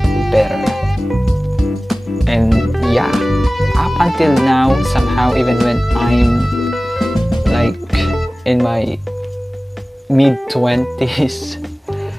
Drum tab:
CC |----------------|----------------|----------------|---x------------|
HH |x-x-x-x-x-xxx-x-|x-x-x-xxx-xxx-x-|x-x-x-xx--------|----------------|
CP |----x-------x---|----x-------x---|----x-----------|----------------|
SD |----o-------o---|----o-------o---|----o---oo---ooo|o---------------|
BD |o-------o-o---o-|o-----o-o-------|o-----o-o-------|o--o------------|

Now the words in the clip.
better. And yeah, up until now, somehow, even when I'm like in my mid 20s,